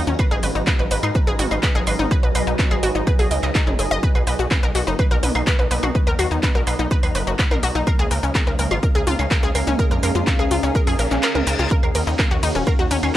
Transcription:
Already playing: D#3 F#3 A#3 C#4 F4 F#4 D#5 A#5, downlifter
0.07 D#2 C#4, shaker
0.19 G#3 D#4 A#4 B4, kick, claves, shaker
0.31 G#1 G#4, shaker
0.43 G#1 B4, open hi-hat, shaker
0.55 G#1 D#4, shaker
0.67 B4, kick, clap, mid tom, claves, shaker
0.79 G#1 B4, shaker
0.91 G#1 B4, open hi-hat, shaker
1.03 G#2 D#4, claves, shaker
1.15 B4, kick, shaker
1.27 G#1 G#4, shaker
1.38 G#1 F#4 G#5, open hi-hat, mid tom, shaker
1.51 G#1 D#4, claves, shaker
1.63 B4, kick, clap, shaker
1.75 G#1 G#4, shaker
1.87 G#1 B4, open hi-hat, claves, shaker
1.99 G#1 D#4, mid tom, shaker
2.11 G#4 B4, kick, shaker
2.23 B1 B4, shaker
2.35 B1 B4, open hi-hat, claves, shaker
2.47 B1 D#4, shaker
2.59 B4, kick, clap, mid tom, shaker
2.71 G#1 G#4, claves, shaker
2.83 G#1 F#4, open hi-hat, shaker
2.95 G#1 D#4, shaker
3.07 B4, kick, shaker
3.19 B1 G#4, open hi-hat, claves, shaker
3.31 C#2 D#5, open hi-hat, shaker
3.43 C#2 D#5, clap, shaker
3.55 D#4, kick, clap, claves, shaker
3.67 F#1 G#4, mid tom, shaker
3.79 F#1 G#4, open hi-hat, shaker
3.91 F#1 D#5, shaker
4.03 A#3 B3 B4, kick, shaker
4.15 B1 B4, claves, shaker
4.27 B1 B4 A#5, open hi-hat, shaker
4.39 B1 F#4, shaker
4.51 B4, kick, clap, mid tom, claves, shaker
4.63 B1 A#4, shaker
4.75 B1 F#4, open hi-hat, shaker
4.87 F#1 D#4, shaker
4.99 B4, kick, claves, shaker
5.11 B1 A#4, shaker
5.23 B1 B4, open hi-hat, mid tom, shaker
5.35 B1 D#4, claves, shaker
5.47 B4, kick, clap, shaker
5.59 B1 B4, shaker
5.71 B1 B4, open hi-hat, shaker
5.83 B1 F#4, mid tom, claves, shaker
5.95 B4, kick, shaker
6.07 D#2 A#4, shaker
6.19 D#2 F#4, open hi-hat, claves, shaker
6.31 D#2 D#4, shaker
6.43 B4, kick, clap, mid tom, shaker
6.55 B1 A#4, shaker
6.67 B1 B4, open hi-hat, claves, shaker
6.79 B1 D#4, shaker
6.91 B4, kick, shaker
7.03 D#2 B4, open hi-hat, claves, shaker
7.15 F#1 B4, open hi-hat, shaker
7.27 F#1 F#4, shaker
7.39 B4, kick, clap, shaker
7.51 B1 A#4, mid tom, claves, shaker
7.63 B1 F#4, open hi-hat, shaker
7.75 B1 D#4, shaker
7.87 C#3 G#3 C#4 A#4 F5, kick, claves, shaker
7.99 C#2 G#4, shaker
8.11 C#2 A#4, open hi-hat, shaker
8.16 F5
8.23 C#2 C#4, shaker
8.35 A#4, kick, clap, mid tom, claves, shaker
8.41 G#4
8.47 C#2 A#4, shaker
8.59 C#2 A#4, open hi-hat, shaker
8.71 G#1 F4, claves, shaker
8.83 A#4, kick, shaker
8.95 C#2 G#4, shaker
9.07 C#2 F4, open hi-hat, mid tom, shaker
9.19 C#2 C#4, claves, shaker
9.31 A#4, kick, clap, shaker
9.43 C#2 G#4, shaker
9.55 C#2 A#4, open hi-hat, claves, shaker
9.67 C#2 C#4, mid tom, shaker
9.79 A#4, kick, shaker
9.91 F2 A#4, shaker
10.03 F2 A#4, open hi-hat, claves, shaker
10.15 F2 F4, shaker
10.27 A#4, kick, clap, mid tom, shaker
10.39 C#2 G#4, claves, shaker
10.51 C#2 F4, open hi-hat, shaker
10.63 C#2 C#4, shaker
10.75 A#4, kick, reverse cymbal, shaker
10.87 F2 G#4, open hi-hat, claves, shaker
10.99 A#1 A#4, open hi-hat, shaker
11.11 A#1 C#4, clap, shaker
11.23 A#4, clap, claves, shaker
11.35 C#2 A#4, mid tom, shaker
11.47 C#2 A#4, open hi-hat, shaker
11.59 C#2 F4, shaker
11.71 D#3 C#4 F#4 A#4, kick, shaker
11.83 D#2 A#4, claves, shaker
11.95 D#2 A#4, open hi-hat, ride, shaker
12.07 D#2 D#4 F#4, shaker
12.19 A#4 D#5, kick, clap, mid tom, claves, shaker
12.31 D#2 F#4, shaker
12.43 D#2 D#4, open hi-hat, ride, shaker
12.55 D#1 C#4, shaker
12.67 A#4, kick, claves, shaker
12.79 D#2 F#4, shaker
12.91 D#2 C#4, open hi-hat, mid tom, ride, shaker
13.03 D#2 C#4, claves, shaker

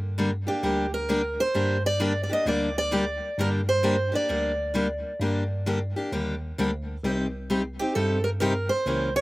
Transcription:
Already playing: G2
0.18 D3 G3 A#3 D4 G4
0.47 A#3 D4 G4
0.63 D2 D3 G3 A#3 D4 G4
0.94 A#4
1.09 D3 G3 A#3 D4 G4
1.40 C5
1.54 G2 D3 G3 A#3 D4 G4
1.86 D5
2.00 D3 G3 A#3 D4 G4
2.23 D5
2.29 A#3 D4 G4 D#5
2.46 D2 D3 G3 A#3 D4 G4 D5
2.78 D5
2.91 D3 G3 A#3 D4 G4
3.38 G2 D3 G3 A#3 D4 G4 A#4
3.69 C5
3.83 D3 G3 A#3 D4 G4
4.12 A#3 D4 G4 D5
4.29 D2 D3 G3 A#3 D4 G4
4.74 D3 G3 A#3 D4 G4
5.20 G2 D3 G3 A#3 D4 G4
5.66 D3 G3 A#3 D4 G4
5.96 A#3 D4 G4
6.12 D#2 D3 G3 A#3 D4 G4
6.58 D2 D3 G3 A#3 D4 G4
7.04 C2 C3 G3 C4 D#4 G4
7.50 C3 G3 C4 D#4 G4
7.79 C4 D#4 G4
7.95 G2 C3 G3 C4 D#4 G4 A4
8.24 A#4
8.40 C3 G3 C4 D#4 G4 A#4
8.69 C5
8.86 C#2 C#3 E3 A#3 C#4 G4
9.16 C#5

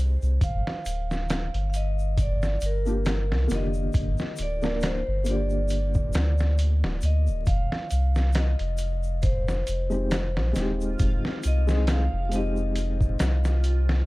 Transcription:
Already playing: C2 G#3 C4 D#4 G4
0.22 C2, shaker
0.41 G1 F5, kick, closed hi-hat, shaker
0.67 snare
0.85 D1, closed hi-hat, shaker
1.11 snare, shaker
1.29 snare, closed hi-hat, shaker
1.54 G1, closed hi-hat
1.70 F5
1.74 D#5, closed hi-hat, shaker
1.99 shaker
2.17 kick, closed hi-hat, shaker
2.22 D5
2.42 snare, shaker
2.61 G1, closed hi-hat, shaker
2.66 A#4
2.86 A#3 D4 F4 G4, shaker
3.05 snare, closed hi-hat, shaker
3.31 C2, snare
3.48 F1 D3 A#3, closed hi-hat, shaker
3.52 F4 G4 D#5, snare
3.73 shaker
3.93 G1, kick, closed hi-hat, shaker
4.18 snare, shaker
4.36 D1, closed hi-hat, shaker
4.42 D5
4.62 A#3 D4 F4 A#4, snare, shaker
4.81 snare, closed hi-hat, shaker
4.86 C5
5.08 G1
5.24 D3 A#3, closed hi-hat, shaker
5.28 F4 G4 D5
5.50 shaker
5.68 closed hi-hat, shaker
5.94 kick, shaker
6.13 D2, snare, closed hi-hat, shaker
6.38 snare, shaker
6.58 closed hi-hat, shaker
6.84 D1, snare
7.01 D2 D#5, closed hi-hat, shaker
7.27 D1, shaker
7.46 F1 F4 F5, kick, closed hi-hat, shaker
7.72 snare
7.91 C2, closed hi-hat, shaker
8.15 snare, shaker
8.33 D#5, snare, closed hi-hat, shaker
8.59 F1, closed hi-hat
8.78 closed hi-hat, shaker
9.03 shaker
9.22 C5, kick, closed hi-hat, shaker
9.48 snare, shaker
9.67 F1, closed hi-hat, shaker
9.90 G#3 C4 D#4 G4, shaker
10.11 snare, closed hi-hat, shaker
10.37 A#1, snare
10.53 D#1 G#3 C4, snare, closed hi-hat, shaker
10.57 D#4 G4
10.81 shaker
10.99 F1, kick, closed hi-hat, shaker
11.25 snare
11.43 C2, closed hi-hat, shaker
11.47 D#5
11.67 G#3 C4 D#4 G#4, snare, shaker
11.87 snare, closed hi-hat, shaker
11.92 F5
12.13 F1
12.29 G#3 C4, closed hi-hat, shaker
12.33 D#4 G4 D#5
12.56 shaker
12.76 closed hi-hat, shaker
13.01 kick, shaker
13.19 C2, snare, closed hi-hat, shaker
13.44 snare, shaker
13.64 closed hi-hat, shaker
13.89 snare

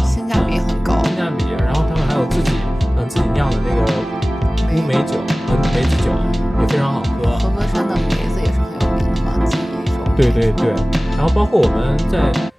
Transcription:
Already playing: F3 A3 C4 E4 A4
0.00 C2
0.33 D1 F3 A3 C4 E4 G4, kick, closed hi-hat
0.69 closed hi-hat
0.86 A1 F3 A3
0.91 C4 E4
1.04 snare, closed hi-hat
1.40 kick, closed hi-hat
1.59 A1, kick
1.75 closed hi-hat
1.94 D1, snare
2.08 F3 A3, closed hi-hat
2.13 C4 E4
2.29 D1, snare
2.45 snare, closed hi-hat
2.81 C2, kick, closed hi-hat
3.16 D1 F3 A3 C4 E4, kick, closed hi-hat
3.36 kick
3.52 closed hi-hat
3.69 A1 F3 A3
3.74 C4 E4
3.87 snare, closed hi-hat
4.22 kick, closed hi-hat
4.42 A1, kick
4.58 closed hi-hat
4.77 closed hi-hat
4.92 F3 A3 C4 E4, closed hi-hat
5.12 closed hi-hat
5.28 snare, closed hi-hat
5.48 D1 F3 A3 C4 F4, closed hi-hat
5.63 snare, closed hi-hat
5.73 snare, closed hi-hat
5.83 D2, snare, closed hi-hat
5.90 snare, closed hi-hat
5.99 D1 F3 A3 C4 E4 A4, kick, closed hi-hat
6.34 closed hi-hat
6.51 A1 F3 A3
6.56 C4 E4
6.69 snare, closed hi-hat
7.04 kick, closed hi-hat
7.24 A1, kick
7.40 closed hi-hat
7.59 D1, snare
7.73 F3 A3, closed hi-hat
7.77 C4 E4
7.95 D1, snare
8.10 snare, closed hi-hat
8.45 C2, kick, closed hi-hat
8.80 D1 F3 A3 C4 E4, kick, closed hi-hat
9.00 kick
9.16 closed hi-hat
9.33 A1 F3 A3
9.38 C4 E4
9.51 snare, closed hi-hat
9.87 kick, closed hi-hat
10.06 A1, kick
10.22 closed hi-hat
10.41 D1, closed hi-hat
10.55 F3 A3, closed hi-hat
10.60 C4 E4
10.77 D1, closed hi-hat
10.93 snare, closed hi-hat
11.12 closed hi-hat
11.28 C2, closed hi-hat
11.62 D1 F3 A3 C4 E4 B4, kick, closed hi-hat
11.99 closed hi-hat
12.16 A1 F3 A3
12.21 C4 E4
12.34 snare, closed hi-hat

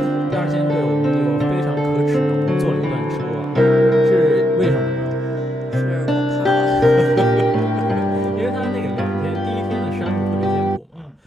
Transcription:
Already playing: D3 C4 D4
0.32 D3 D4
0.70 A4
1.04 C4
1.40 D3
1.77 A4
2.14 C4
2.48 F#3
2.83 E3
3.19 D3
3.55 C3 G3 E4 A#4
3.92 A#4
4.63 C3 E4
5.37 D4
5.73 C3
6.08 D4
6.45 G4
6.82 C3 A#4
7.17 A#2 G4
7.53 A2
7.90 G2
8.63 B3
8.98 G2 F4
9.35 G4
9.71 B3
10.06 G2
10.43 G4

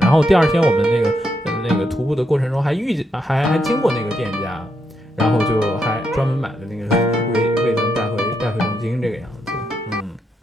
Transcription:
Already playing: D4
0.02 D5, taiko rim, taiko high
0.22 A#4
0.42 D5
0.62 A#4
0.84 A#4
1.05 A4
1.25 A4
1.47 G4
1.69 D#4, taiko rim, taiko high
3.44 D#3 D#5, taiko rim, taiko high
3.66 D5
3.90 D5
4.11 D#5
4.25 D#5
4.33 D5
5.20 D#3 D#5, taiko rim, taiko high
5.40 D5
5.62 D#5
5.82 D5
6.04 D5
6.91 A#2 A#4, taiko rim, taiko high
7.13 A4
7.35 A#4
7.57 D#5
7.77 D5
7.96 D#5
8.18 D5
8.40 D#5
8.60 D5, taiko rim, taiko high
9.03 taiko high
9.47 G4
9.70 A4
9.92 G4

